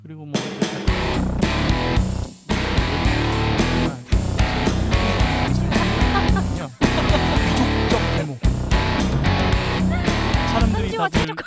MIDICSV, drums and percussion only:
0, 0, Header, 1, 2, 480
1, 0, Start_track
1, 0, Tempo, 540541
1, 776, Time_signature, 4, 2, 24, 8
1, 9988, End_track
2, 0, Start_track
2, 0, Title_t, "Drums"
2, 306, Note_on_c, 9, 38, 69
2, 395, Note_off_c, 9, 38, 0
2, 548, Note_on_c, 9, 38, 93
2, 637, Note_off_c, 9, 38, 0
2, 778, Note_on_c, 9, 46, 69
2, 779, Note_on_c, 9, 36, 96
2, 866, Note_off_c, 9, 46, 0
2, 867, Note_off_c, 9, 36, 0
2, 1011, Note_on_c, 9, 46, 60
2, 1100, Note_off_c, 9, 46, 0
2, 1258, Note_on_c, 9, 46, 85
2, 1267, Note_on_c, 9, 38, 105
2, 1347, Note_off_c, 9, 46, 0
2, 1356, Note_off_c, 9, 38, 0
2, 1504, Note_on_c, 9, 36, 100
2, 1505, Note_on_c, 9, 46, 61
2, 1593, Note_off_c, 9, 36, 0
2, 1594, Note_off_c, 9, 46, 0
2, 1745, Note_on_c, 9, 36, 91
2, 1746, Note_on_c, 9, 46, 78
2, 1834, Note_off_c, 9, 36, 0
2, 1835, Note_off_c, 9, 46, 0
2, 1985, Note_on_c, 9, 46, 62
2, 2074, Note_off_c, 9, 46, 0
2, 2221, Note_on_c, 9, 46, 72
2, 2230, Note_on_c, 9, 38, 105
2, 2310, Note_off_c, 9, 46, 0
2, 2318, Note_off_c, 9, 38, 0
2, 2465, Note_on_c, 9, 36, 110
2, 2467, Note_on_c, 9, 46, 61
2, 2476, Note_on_c, 9, 38, 35
2, 2554, Note_off_c, 9, 36, 0
2, 2556, Note_off_c, 9, 46, 0
2, 2565, Note_off_c, 9, 38, 0
2, 2707, Note_on_c, 9, 36, 92
2, 2710, Note_on_c, 9, 46, 69
2, 2796, Note_off_c, 9, 36, 0
2, 2799, Note_off_c, 9, 46, 0
2, 2949, Note_on_c, 9, 46, 57
2, 3038, Note_off_c, 9, 46, 0
2, 3182, Note_on_c, 9, 46, 78
2, 3190, Note_on_c, 9, 38, 113
2, 3270, Note_off_c, 9, 46, 0
2, 3279, Note_off_c, 9, 38, 0
2, 3421, Note_on_c, 9, 46, 52
2, 3510, Note_off_c, 9, 46, 0
2, 3658, Note_on_c, 9, 46, 75
2, 3662, Note_on_c, 9, 36, 88
2, 3747, Note_off_c, 9, 46, 0
2, 3750, Note_off_c, 9, 36, 0
2, 3902, Note_on_c, 9, 36, 106
2, 3905, Note_on_c, 9, 46, 50
2, 3990, Note_off_c, 9, 36, 0
2, 3994, Note_off_c, 9, 46, 0
2, 4136, Note_on_c, 9, 46, 71
2, 4145, Note_on_c, 9, 38, 111
2, 4225, Note_off_c, 9, 46, 0
2, 4234, Note_off_c, 9, 38, 0
2, 4382, Note_on_c, 9, 36, 114
2, 4390, Note_on_c, 9, 46, 58
2, 4471, Note_off_c, 9, 36, 0
2, 4479, Note_off_c, 9, 46, 0
2, 4508, Note_on_c, 9, 38, 35
2, 4597, Note_off_c, 9, 38, 0
2, 4614, Note_on_c, 9, 46, 68
2, 4618, Note_on_c, 9, 36, 97
2, 4703, Note_off_c, 9, 46, 0
2, 4707, Note_off_c, 9, 36, 0
2, 4863, Note_on_c, 9, 46, 60
2, 4952, Note_off_c, 9, 46, 0
2, 5102, Note_on_c, 9, 46, 75
2, 5111, Note_on_c, 9, 38, 122
2, 5191, Note_off_c, 9, 46, 0
2, 5200, Note_off_c, 9, 38, 0
2, 5339, Note_on_c, 9, 36, 106
2, 5345, Note_on_c, 9, 46, 56
2, 5428, Note_off_c, 9, 36, 0
2, 5433, Note_off_c, 9, 46, 0
2, 5581, Note_on_c, 9, 36, 94
2, 5588, Note_on_c, 9, 46, 84
2, 5670, Note_off_c, 9, 36, 0
2, 5677, Note_off_c, 9, 46, 0
2, 5827, Note_on_c, 9, 46, 61
2, 5915, Note_off_c, 9, 46, 0
2, 6064, Note_on_c, 9, 46, 80
2, 6073, Note_on_c, 9, 38, 109
2, 6153, Note_off_c, 9, 46, 0
2, 6162, Note_off_c, 9, 38, 0
2, 6299, Note_on_c, 9, 36, 107
2, 6305, Note_on_c, 9, 46, 60
2, 6314, Note_on_c, 9, 38, 34
2, 6388, Note_off_c, 9, 36, 0
2, 6394, Note_off_c, 9, 46, 0
2, 6402, Note_off_c, 9, 38, 0
2, 6438, Note_on_c, 9, 38, 33
2, 6527, Note_off_c, 9, 38, 0
2, 6539, Note_on_c, 9, 36, 90
2, 6548, Note_on_c, 9, 46, 80
2, 6628, Note_off_c, 9, 36, 0
2, 6636, Note_off_c, 9, 46, 0
2, 6783, Note_on_c, 9, 46, 56
2, 6872, Note_off_c, 9, 46, 0
2, 7019, Note_on_c, 9, 46, 74
2, 7028, Note_on_c, 9, 38, 122
2, 7108, Note_off_c, 9, 46, 0
2, 7117, Note_off_c, 9, 38, 0
2, 7261, Note_on_c, 9, 46, 56
2, 7350, Note_off_c, 9, 46, 0
2, 7499, Note_on_c, 9, 36, 92
2, 7501, Note_on_c, 9, 46, 77
2, 7588, Note_off_c, 9, 36, 0
2, 7590, Note_off_c, 9, 46, 0
2, 7738, Note_on_c, 9, 36, 101
2, 7741, Note_on_c, 9, 46, 55
2, 7827, Note_off_c, 9, 36, 0
2, 7829, Note_off_c, 9, 46, 0
2, 7981, Note_on_c, 9, 38, 59
2, 8070, Note_off_c, 9, 38, 0
2, 8100, Note_on_c, 9, 48, 70
2, 8189, Note_off_c, 9, 48, 0
2, 8222, Note_on_c, 9, 45, 92
2, 8311, Note_off_c, 9, 45, 0
2, 8342, Note_on_c, 9, 43, 89
2, 8431, Note_off_c, 9, 43, 0
2, 8459, Note_on_c, 9, 36, 106
2, 8461, Note_on_c, 9, 46, 72
2, 8548, Note_off_c, 9, 36, 0
2, 8549, Note_off_c, 9, 46, 0
2, 8702, Note_on_c, 9, 46, 57
2, 8790, Note_off_c, 9, 46, 0
2, 8940, Note_on_c, 9, 46, 77
2, 8949, Note_on_c, 9, 38, 107
2, 9029, Note_off_c, 9, 46, 0
2, 9038, Note_off_c, 9, 38, 0
2, 9180, Note_on_c, 9, 36, 104
2, 9184, Note_on_c, 9, 46, 53
2, 9269, Note_off_c, 9, 36, 0
2, 9273, Note_off_c, 9, 46, 0
2, 9421, Note_on_c, 9, 36, 95
2, 9429, Note_on_c, 9, 46, 70
2, 9509, Note_off_c, 9, 36, 0
2, 9518, Note_off_c, 9, 46, 0
2, 9664, Note_on_c, 9, 46, 59
2, 9753, Note_off_c, 9, 46, 0
2, 9905, Note_on_c, 9, 46, 83
2, 9914, Note_on_c, 9, 38, 100
2, 9988, Note_off_c, 9, 38, 0
2, 9988, Note_off_c, 9, 46, 0
2, 9988, End_track
0, 0, End_of_file